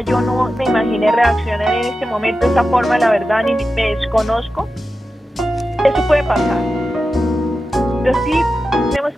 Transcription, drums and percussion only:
0, 0, Header, 1, 2, 480
1, 0, Start_track
1, 0, Tempo, 589391
1, 51, Time_signature, 4, 2, 24, 8
1, 7297, End_track
2, 0, Start_track
2, 0, Title_t, "Drums"
2, 52, Note_on_c, 9, 46, 43
2, 134, Note_off_c, 9, 46, 0
2, 531, Note_on_c, 9, 42, 47
2, 613, Note_off_c, 9, 42, 0
2, 1007, Note_on_c, 9, 46, 39
2, 1088, Note_off_c, 9, 46, 0
2, 1488, Note_on_c, 9, 42, 46
2, 1569, Note_off_c, 9, 42, 0
2, 1966, Note_on_c, 9, 46, 44
2, 2047, Note_off_c, 9, 46, 0
2, 2298, Note_on_c, 9, 38, 39
2, 2380, Note_off_c, 9, 38, 0
2, 2443, Note_on_c, 9, 42, 47
2, 2525, Note_off_c, 9, 42, 0
2, 2921, Note_on_c, 9, 46, 41
2, 3003, Note_off_c, 9, 46, 0
2, 3401, Note_on_c, 9, 42, 45
2, 3402, Note_on_c, 9, 38, 34
2, 3482, Note_off_c, 9, 42, 0
2, 3484, Note_off_c, 9, 38, 0
2, 3738, Note_on_c, 9, 36, 46
2, 3819, Note_off_c, 9, 36, 0
2, 3885, Note_on_c, 9, 46, 42
2, 3966, Note_off_c, 9, 46, 0
2, 4366, Note_on_c, 9, 42, 47
2, 4447, Note_off_c, 9, 42, 0
2, 4847, Note_on_c, 9, 46, 40
2, 4929, Note_off_c, 9, 46, 0
2, 5178, Note_on_c, 9, 51, 60
2, 5180, Note_on_c, 9, 38, 69
2, 5260, Note_off_c, 9, 51, 0
2, 5261, Note_off_c, 9, 38, 0
2, 5807, Note_on_c, 9, 46, 42
2, 5889, Note_off_c, 9, 46, 0
2, 6293, Note_on_c, 9, 42, 47
2, 6374, Note_off_c, 9, 42, 0
2, 6624, Note_on_c, 9, 46, 37
2, 6705, Note_off_c, 9, 46, 0
2, 6775, Note_on_c, 9, 46, 41
2, 6856, Note_off_c, 9, 46, 0
2, 7258, Note_on_c, 9, 42, 46
2, 7297, Note_off_c, 9, 42, 0
2, 7297, End_track
0, 0, End_of_file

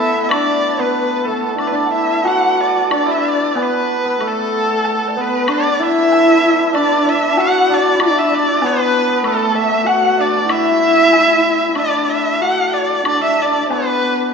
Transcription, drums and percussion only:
0, 0, Header, 1, 2, 480
1, 0, Start_track
1, 0, Tempo, 645856
1, 228, Time_signature, 4, 2, 24, 8
1, 3594, Tempo, 628931
1, 8874, Tempo, 647249
1, 10789, End_track
2, 0, Start_track
2, 0, Title_t, "Drums"
2, 233, Note_on_c, 9, 76, 61
2, 307, Note_off_c, 9, 76, 0
2, 1178, Note_on_c, 9, 76, 40
2, 1252, Note_off_c, 9, 76, 0
2, 1674, Note_on_c, 9, 77, 42
2, 1748, Note_off_c, 9, 77, 0
2, 2164, Note_on_c, 9, 76, 56
2, 2238, Note_off_c, 9, 76, 0
2, 2650, Note_on_c, 9, 77, 40
2, 2724, Note_off_c, 9, 77, 0
2, 3125, Note_on_c, 9, 76, 42
2, 3200, Note_off_c, 9, 76, 0
2, 3602, Note_on_c, 9, 77, 41
2, 3678, Note_off_c, 9, 77, 0
2, 4085, Note_on_c, 9, 76, 61
2, 4161, Note_off_c, 9, 76, 0
2, 4574, Note_on_c, 9, 77, 39
2, 4650, Note_off_c, 9, 77, 0
2, 5053, Note_on_c, 9, 76, 44
2, 5130, Note_off_c, 9, 76, 0
2, 5531, Note_on_c, 9, 77, 46
2, 5607, Note_off_c, 9, 77, 0
2, 6008, Note_on_c, 9, 76, 64
2, 6084, Note_off_c, 9, 76, 0
2, 6480, Note_on_c, 9, 77, 42
2, 6557, Note_off_c, 9, 77, 0
2, 6957, Note_on_c, 9, 76, 47
2, 7033, Note_off_c, 9, 76, 0
2, 7432, Note_on_c, 9, 77, 48
2, 7508, Note_off_c, 9, 77, 0
2, 7913, Note_on_c, 9, 76, 64
2, 7989, Note_off_c, 9, 76, 0
2, 8395, Note_on_c, 9, 77, 44
2, 8472, Note_off_c, 9, 77, 0
2, 8874, Note_on_c, 9, 76, 43
2, 8948, Note_off_c, 9, 76, 0
2, 9836, Note_on_c, 9, 76, 62
2, 9910, Note_off_c, 9, 76, 0
2, 10321, Note_on_c, 9, 77, 45
2, 10395, Note_off_c, 9, 77, 0
2, 10789, End_track
0, 0, End_of_file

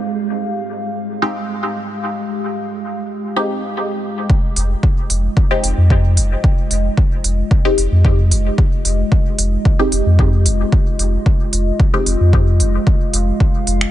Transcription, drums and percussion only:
0, 0, Header, 1, 2, 480
1, 0, Start_track
1, 0, Key_signature, -4, "minor"
1, 0, Tempo, 535714
1, 10, Time_signature, 4, 2, 24, 8
1, 12462, End_track
2, 0, Start_track
2, 0, Title_t, "Drums"
2, 3849, Note_on_c, 9, 36, 111
2, 3939, Note_off_c, 9, 36, 0
2, 4090, Note_on_c, 9, 46, 83
2, 4179, Note_off_c, 9, 46, 0
2, 4329, Note_on_c, 9, 36, 99
2, 4419, Note_off_c, 9, 36, 0
2, 4569, Note_on_c, 9, 46, 84
2, 4659, Note_off_c, 9, 46, 0
2, 4809, Note_on_c, 9, 36, 108
2, 4899, Note_off_c, 9, 36, 0
2, 5050, Note_on_c, 9, 46, 80
2, 5140, Note_off_c, 9, 46, 0
2, 5289, Note_on_c, 9, 36, 106
2, 5379, Note_off_c, 9, 36, 0
2, 5530, Note_on_c, 9, 46, 84
2, 5619, Note_off_c, 9, 46, 0
2, 5769, Note_on_c, 9, 36, 120
2, 5859, Note_off_c, 9, 36, 0
2, 6010, Note_on_c, 9, 46, 80
2, 6100, Note_off_c, 9, 46, 0
2, 6249, Note_on_c, 9, 36, 105
2, 6339, Note_off_c, 9, 36, 0
2, 6490, Note_on_c, 9, 46, 86
2, 6579, Note_off_c, 9, 46, 0
2, 6729, Note_on_c, 9, 36, 115
2, 6819, Note_off_c, 9, 36, 0
2, 6970, Note_on_c, 9, 46, 81
2, 7059, Note_off_c, 9, 46, 0
2, 7209, Note_on_c, 9, 36, 104
2, 7299, Note_off_c, 9, 36, 0
2, 7450, Note_on_c, 9, 46, 86
2, 7539, Note_off_c, 9, 46, 0
2, 7689, Note_on_c, 9, 36, 120
2, 7779, Note_off_c, 9, 36, 0
2, 7930, Note_on_c, 9, 46, 79
2, 8020, Note_off_c, 9, 46, 0
2, 8169, Note_on_c, 9, 36, 103
2, 8259, Note_off_c, 9, 36, 0
2, 8409, Note_on_c, 9, 46, 87
2, 8499, Note_off_c, 9, 46, 0
2, 8649, Note_on_c, 9, 36, 114
2, 8739, Note_off_c, 9, 36, 0
2, 8889, Note_on_c, 9, 46, 82
2, 8979, Note_off_c, 9, 46, 0
2, 9129, Note_on_c, 9, 36, 109
2, 9219, Note_off_c, 9, 36, 0
2, 9369, Note_on_c, 9, 46, 83
2, 9459, Note_off_c, 9, 46, 0
2, 9609, Note_on_c, 9, 36, 122
2, 9699, Note_off_c, 9, 36, 0
2, 9850, Note_on_c, 9, 46, 80
2, 9939, Note_off_c, 9, 46, 0
2, 10089, Note_on_c, 9, 36, 104
2, 10179, Note_off_c, 9, 36, 0
2, 10330, Note_on_c, 9, 46, 86
2, 10419, Note_off_c, 9, 46, 0
2, 10569, Note_on_c, 9, 36, 119
2, 10659, Note_off_c, 9, 36, 0
2, 10809, Note_on_c, 9, 46, 81
2, 10899, Note_off_c, 9, 46, 0
2, 11049, Note_on_c, 9, 36, 107
2, 11139, Note_off_c, 9, 36, 0
2, 11289, Note_on_c, 9, 46, 82
2, 11379, Note_off_c, 9, 46, 0
2, 11529, Note_on_c, 9, 36, 113
2, 11619, Note_off_c, 9, 36, 0
2, 11769, Note_on_c, 9, 46, 82
2, 11859, Note_off_c, 9, 46, 0
2, 12009, Note_on_c, 9, 36, 99
2, 12099, Note_off_c, 9, 36, 0
2, 12250, Note_on_c, 9, 46, 79
2, 12339, Note_off_c, 9, 46, 0
2, 12376, Note_on_c, 9, 26, 72
2, 12462, Note_off_c, 9, 26, 0
2, 12462, End_track
0, 0, End_of_file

